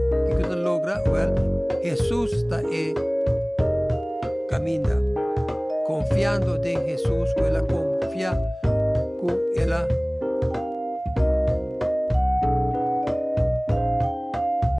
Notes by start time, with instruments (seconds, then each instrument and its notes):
Already playing: upright bass C2, vibraphone A#4
0.11 tine electric piano C#4 D#4 G#4 D#5, cajon slap
0.31 upright bass A#1, cajon bass
0.44 vibraphone C5, cajon slap
0.64 vibraphone D#5
0.95 upright bass G1, vibraphone C#5
1.05 upright bass F#1, tine electric piano C#4 E4 G#4 A#4, cajon bass
1.37 cajon bass
1.70 vibraphone C5, cajon slap
1.91 vibraphone A#4
1.99 upright bass F#1, vibraphone G#4, cajon bass
2.32 upright bass A#1, cajon slap
2.63 tine electric piano C#4 E4 G#4 A#4, cajon slap
2.85 cajon slap
2.96 vibraphone C#5, cajon slap
3.26 upright bass A#1, cajon bass
3.58 upright bass F1, tine electric piano D#4 G4 G#4 A#4, vibraphone D#5, cajon bass
3.90 vibraphone F5, cajon bass
4.23 vibraphone C5, cajon slap
4.52 upright bass G1, cajon bass
4.84 upright bass C2, vibraphone G#4, cajon bass
5.16 tine electric piano D#4 G#4 A#4 G5, cajon slap
5.37 cajon bass
5.48 vibraphone C5, cajon slap
5.70 vibraphone D#5
6.00 upright bass B1, vibraphone C#5
6.10 upright bass A#1, tine electric piano C#4 F4 G#4 C#5, cajon bass
6.42 cajon bass
6.75 vibraphone C5, cajon slap
6.97 vibraphone A#4
7.04 upright bass A#1, vibraphone C#5, cajon bass
7.26 cajon slap
7.36 upright bass A1, tine electric piano D#4 E4 G4 C#5, cajon slap
7.69 tine electric piano C#4 E4 G4 C5, cajon bass
7.76 tine electric piano C#5
7.90 cajon slap
8.02 vibraphone E5, cajon slap
8.32 upright bass A1, cajon bass
8.63 upright bass G#1, tine electric piano A#3 D#4 G4 A#4, vibraphone D#5, cajon bass
8.69 tine electric piano C4
8.95 vibraphone C5, cajon bass
9.28 vibraphone A#4, cajon slap
9.57 upright bass C2, vibraphone C5, cajon bass
9.90 upright bass D#2, cajon bass
10.21 tine electric piano C4 D#4 G4 A#4, cajon slap
10.42 cajon bass
10.51 vibraphone G5, cajon slap
10.56 vibraphone F5
11.06 upright bass C#2
11.16 upright bass C2, tine electric piano C4 C#4 F#4 A#4, vibraphone D#5, cajon bass
11.23 tine electric piano D#4
11.48 vibraphone C5, cajon bass
11.81 vibraphone D#5, cajon slap
12.10 upright bass C2, cajon bass
12.14 vibraphone F#5
12.42 upright bass B1, tine electric piano C#4 D#4 G#4 A4, cajon slap
12.73 tine electric piano C#4 D#4 G#4 B4, cajon slap
12.96 cajon slap
13.03 vibraphone D5, cajon slap
13.08 vibraphone D#5
13.37 upright bass B1, cajon bass
13.68 upright bass A#1, tine electric piano C#4 D#4 G#4 B4, vibraphone F5, cajon bass
13.76 tine electric piano C5
14.00 vibraphone G5, cajon bass
14.34 vibraphone F5, cajon slap
14.62 upright bass C2, cajon bass